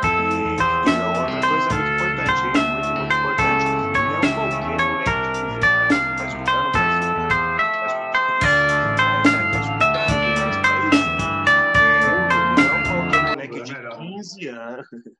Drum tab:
CC |------|------|------|------|
HH |xxxxxx|xxxxxx|xxxxxx|xxxxxx|
SD |---o--|---o--|---o--|---o--|
BD |o-o---|o-o---|o-o---|o-o---|

CC |------|x-----|------|------|
HH |xxx---|-xxxxx|xxxxxx|xxxxxx|
SD |------|---o--|---o--|---o--|
BD |o-o---|o---o-|o---o-|o---o-|